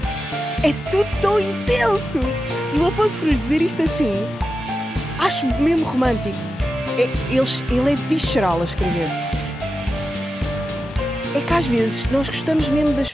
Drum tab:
CC |x-------|--------|--------|--------|
HH |-x-x-x-x|-x-x-x-x|-x-x-x-x|-x-x-x-x|
SD |--o---oo|--o---o-|--o---oo|--o---o-|
BD |o-o-o-o-|o-o-o-o-|o-o-o-o-|o-o-o-o-|

CC |--------|--------|
HH |-x-x-x-x|-x-x-x-x|
SD |--o---o-|--o---o-|
BD |o-o-o-o-|o-o-o-o-|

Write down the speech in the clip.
É tudo tão intenso! E o Afonso Cruz dizer isto assim, acho mesmo romântico é, ele, ele é visceral a escrever. É que às vezes nós gostamos mesmo das